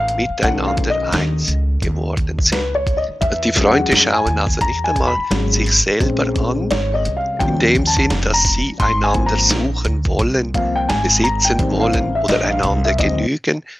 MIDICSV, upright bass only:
0, 0, Header, 1, 3, 480
1, 0, Start_track
1, 0, Tempo, 697674
1, 294, Time_signature, 4, 2, 24, 8
1, 9131, End_track
2, 0, Start_track
2, 0, Title_t, "Upright bass"
2, 0, Program_c, 0, 32
2, 0, Note_on_c, 0, 33, 94
2, 182, Note_off_c, 0, 33, 0
2, 293, Note_on_c, 0, 35, 99
2, 750, Note_off_c, 0, 35, 0
2, 774, Note_on_c, 0, 39, 95
2, 1002, Note_off_c, 0, 39, 0
2, 1017, Note_on_c, 0, 37, 83
2, 1244, Note_off_c, 0, 37, 0
2, 1253, Note_on_c, 0, 39, 82
2, 1731, Note_off_c, 0, 39, 0
2, 1731, Note_on_c, 0, 37, 96
2, 2100, Note_off_c, 0, 37, 0
2, 2213, Note_on_c, 0, 40, 114
2, 2670, Note_off_c, 0, 40, 0
2, 2690, Note_on_c, 0, 42, 93
2, 2920, Note_off_c, 0, 42, 0
2, 2929, Note_on_c, 0, 39, 86
2, 3160, Note_off_c, 0, 39, 0
2, 3171, Note_on_c, 0, 40, 84
2, 3540, Note_off_c, 0, 40, 0
2, 3651, Note_on_c, 0, 32, 102
2, 4020, Note_off_c, 0, 32, 0
2, 4132, Note_on_c, 0, 34, 99
2, 4589, Note_off_c, 0, 34, 0
2, 4616, Note_on_c, 0, 32, 92
2, 4843, Note_off_c, 0, 32, 0
2, 4857, Note_on_c, 0, 36, 80
2, 5084, Note_off_c, 0, 36, 0
2, 5094, Note_on_c, 0, 39, 99
2, 5576, Note_on_c, 0, 29, 95
2, 5586, Note_off_c, 0, 39, 0
2, 5943, Note_off_c, 0, 29, 0
2, 6052, Note_on_c, 0, 32, 102
2, 6534, Note_off_c, 0, 32, 0
2, 6534, Note_on_c, 0, 34, 88
2, 6762, Note_off_c, 0, 34, 0
2, 6773, Note_on_c, 0, 38, 84
2, 7002, Note_off_c, 0, 38, 0
2, 7012, Note_on_c, 0, 36, 87
2, 7469, Note_off_c, 0, 36, 0
2, 7493, Note_on_c, 0, 32, 97
2, 7950, Note_off_c, 0, 32, 0
2, 7975, Note_on_c, 0, 33, 105
2, 8431, Note_off_c, 0, 33, 0
2, 8453, Note_on_c, 0, 34, 99
2, 8682, Note_off_c, 0, 34, 0
2, 8697, Note_on_c, 0, 36, 99
2, 8924, Note_off_c, 0, 36, 0
2, 8932, Note_on_c, 0, 38, 82
2, 9131, Note_off_c, 0, 38, 0
2, 9131, End_track
3, 0, Start_track
3, 0, Title_t, "Muted upright bass strokes"
3, 202, Note_on_c, 9, 29, 46
3, 271, Note_off_c, 9, 29, 0
3, 2122, Note_on_c, 9, 29, 40
3, 2190, Note_off_c, 9, 29, 0
3, 3560, Note_on_c, 9, 29, 44
3, 3628, Note_off_c, 9, 29, 0
3, 4041, Note_on_c, 9, 29, 40
3, 4109, Note_off_c, 9, 29, 0
3, 5963, Note_on_c, 9, 29, 46
3, 6032, Note_off_c, 9, 29, 0
3, 9131, End_track
0, 0, End_of_file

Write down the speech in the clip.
miteinander eins geworden sind. Also die Freunde schauen also nicht einmal sich selber an, in dem Sinn, dass sie einander suchen wollen, besitzen wollen oder einander genügen,